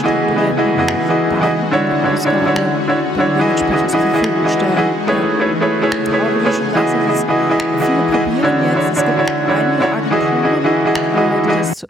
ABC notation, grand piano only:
X:1
M:4/4
L:1/16
Q:"Swing 16ths" 1/4=143
K:E
V:1 name="Grand piano"
[E,EFGd]3 [E,EFGd] z [E,EFGd]2 [E,EFGd]3 [E,EFGd]3 [E,EFGd] z2 | [=D,=DEFc]3 [D,DEFc] z [D,DEFc]2 [D,DEFc]3 z [D,DEFc] z2 [D,DEFc]2 | [E,EFGd]3 [E,EFGd] z [E,EFGd]2 [E,EFGd]3 [E,EFGd]3 [E,EFGd] z2 | [A,EGBc]3 [A,EGBc] z [A,EGBc]2 [A,EGBc]3 [A,EGBc]3 [A,EGBc] z2 |
[E,EFGd]3 [E,EFGd] z [E,EFGd]2 [E,EFGd]3 [E,EFGd]3 [E,EFGd] z2 | [=D,=DEFc]3 [D,DEFc] z [D,DEFc]2 [D,DEFc]3 [D,DEFc]3 [D,DEFc] z2 | [E,EFGd]3 [E,EFGd] z [E,EFGd]2 [E,EFGd]3 [E,EFGd]3 [E,EFGd] z2 |]